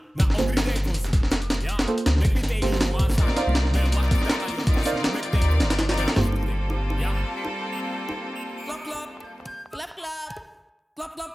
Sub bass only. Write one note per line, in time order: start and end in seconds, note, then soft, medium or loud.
0.20 0.96 G1 loud
0.94 1.86 F1 medium
2.06 2.23 D2 loud
2.25 2.61 G1 medium
2.62 3.17 G1 medium
3.47 3.72 C2 medium
3.74 4.10 C2 medium
5.42 5.62 D#2 medium
5.60 6.06 G1 loud
6.16 7.24 G1 loud